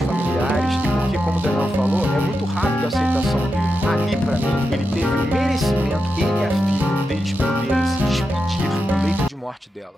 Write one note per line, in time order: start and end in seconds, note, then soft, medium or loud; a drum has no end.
0.00 low timbale loud
0.10 0.38 F3 medium
0.10 low timbale medium
0.20 low timbale medium
0.25 0.49 F2 medium
0.25 0.46 C4 medium
0.25 0.46 F4 medium
0.25 0.46 G#4 medium
0.25 low conga medium
0.25 short guiro medium
0.40 low conga medium
0.40 low timbale medium
0.40 short guiro medium
0.50 low timbale loud
0.55 0.79 F2 loud
0.55 0.86 C4 loud
0.55 cowbell loud
0.55 high conga soft
0.55 long guiro medium
0.84 1.08 C2 medium
0.84 1.06 G#3 loud
0.84 1.05 C4 medium
0.84 1.06 F4 medium
0.84 1.06 G#4 medium
0.84 cowbell medium
0.84 high conga medium
0.84 short guiro medium
0.99 short guiro medium
1.05 1.14 G3 medium
1.14 1.38 F2 loud
1.14 1.45 F3 medium
1.14 cowbell medium
1.14 long guiro medium
1.44 1.68 G#2 medium
1.44 1.76 G#3 medium
1.44 1.65 C4 medium
1.44 1.65 F4 medium
1.44 1.65 G#4 medium
1.44 cowbell medium
1.44 high conga medium
1.44 short guiro medium
1.59 short guiro medium
1.74 1.98 G2 loud
1.74 2.05 G3 loud
1.74 cowbell loud
1.74 high conga soft
1.74 long guiro medium
2.03 2.27 C#3 medium
2.03 2.34 F3 medium
2.03 2.24 C#4 medium
2.03 2.25 G4 medium
2.03 2.25 A#4 medium
2.03 cowbell medium
2.03 high conga medium
2.03 short guiro medium
2.18 low conga medium
2.18 short guiro medium
2.33 2.58 G2 medium
2.33 cowbell medium
2.33 high conga soft
2.33 long guiro medium
2.63 2.87 A#2 medium
2.63 2.84 C#4 medium
2.63 2.84 G4 medium
2.63 2.84 C#5 loud
2.63 cowbell medium
2.63 high conga medium
2.63 low conga medium
2.63 low timbale medium
2.63 short guiro medium
2.78 short guiro medium
2.93 3.17 F2 medium
2.93 3.21 C4 loud
2.93 cowbell loud
2.93 high conga soft
2.93 long guiro medium
3.23 3.47 C2 loud
3.23 3.42 G#3 loud
3.23 3.44 C4 medium
3.23 3.44 F4 medium
3.23 3.44 G#4 medium
3.23 cowbell medium
3.23 high conga medium
3.23 short guiro medium
3.38 short guiro medium
3.43 3.47 G3 medium
3.53 3.77 F2 medium
3.53 3.83 F3 medium
3.53 cowbell medium
3.53 long guiro medium
3.82 4.07 G#2 medium
3.82 4.13 G#3 medium
3.82 4.03 C4 medium
3.82 4.04 F4 medium
3.82 4.04 G#4 medium
3.82 cowbell medium
3.82 high conga medium
3.82 low timbale medium
3.82 short guiro medium
3.98 short guiro medium
4.12 4.36 G2 medium
4.12 4.41 A#3 loud
4.12 cowbell loud
4.12 high conga medium
4.12 long guiro medium
4.22 high conga medium
4.32 high conga medium
4.42 4.66 C#3 medium
4.42 4.70 A#3 medium
4.42 4.63 C#4 medium
4.42 4.63 G4 medium
4.42 4.63 A#4 medium
4.42 cowbell medium
4.42 short guiro medium
4.52 low conga medium
4.57 short guiro medium
4.62 high conga medium
4.72 4.96 G2 medium
4.72 cowbell medium
4.72 low conga medium
4.72 long guiro medium
4.92 low conga medium
5.01 5.26 A#2 medium
5.01 5.23 C#4 medium
5.01 5.23 G4 medium
5.01 5.23 A#4 medium
5.01 cowbell medium
5.01 low conga medium
5.01 short guiro medium
5.12 low conga medium
5.17 short guiro medium
5.22 low conga medium
5.31 5.56 F2 loud
5.31 5.59 C4 loud
5.31 cowbell medium
5.31 high conga soft
5.31 long guiro medium
5.61 5.85 C2 medium
5.61 5.82 G#3 loud
5.61 5.82 C4 medium
5.61 5.82 F4 medium
5.61 5.83 G#4 medium
5.61 cowbell medium
5.61 high conga medium
5.61 short guiro medium
5.76 short guiro medium
5.81 5.92 G3 medium
5.90 6.15 F2 medium
5.90 6.21 F3 medium
5.90 cowbell medium
5.90 high conga soft
5.90 long guiro medium
6.20 6.45 G#2 medium
6.20 6.51 G#3 medium
6.20 6.42 C4 medium
6.20 6.42 F4 medium
6.20 6.42 G#4 medium
6.20 cowbell medium
6.20 high conga medium
6.20 low timbale medium
6.20 short guiro medium
6.36 short guiro medium
6.50 6.74 G2 medium
6.50 6.79 G3 loud
6.50 cowbell loud
6.50 high conga soft
6.50 long guiro medium
6.79 7.04 C#3 medium
6.79 7.08 F3 medium
6.79 7.01 C#4 medium
6.79 7.01 G4 medium
6.79 7.01 A#4 medium
6.79 cowbell medium
6.79 high conga medium
6.79 short guiro medium
6.96 short guiro medium
7.10 7.34 G2 loud
7.10 cowbell medium
7.10 high conga soft
7.10 long guiro medium
7.40 7.64 A#2 medium
7.40 7.61 C#4 medium
7.40 7.61 G4 medium
7.40 7.61 A#4 loud
7.40 cowbell medium
7.40 high conga medium
7.40 low conga medium
7.40 short guiro medium
7.56 short guiro medium
7.70 7.94 F2 loud
7.70 7.98 C4 loud
7.70 cowbell loud
7.70 high conga soft
7.70 long guiro medium
7.99 8.24 C2 loud
7.99 8.18 G#3 loud
7.99 8.20 C4 medium
7.99 8.21 F4 medium
7.99 8.21 G#4 medium
7.99 cowbell medium
7.99 high conga medium
7.99 short guiro medium
8.15 short guiro medium
8.20 8.24 G3 medium
8.29 8.53 F2 medium
8.29 8.61 F3 medium
8.29 cowbell medium
8.29 high conga soft
8.29 long guiro medium
8.59 8.83 G#2 medium
8.59 8.89 G3 medium
8.59 8.80 C4 medium
8.59 8.80 F4 medium
8.59 8.80 G#4 medium
8.59 cowbell medium
8.59 high conga medium
8.59 short guiro medium
8.75 short guiro medium
8.89 9.13 F2 loud
8.89 9.17 G3 loud
8.89 cowbell loud
8.89 high conga soft
8.89 long guiro medium
9.18 9.28 C2 medium
9.18 9.28 F3 medium
9.18 9.28 C4 medium
9.18 9.28 F4 medium
9.18 9.28 G#4 medium
9.18 cowbell medium
9.18 high conga medium
9.18 high timbale medium
9.18 short guiro medium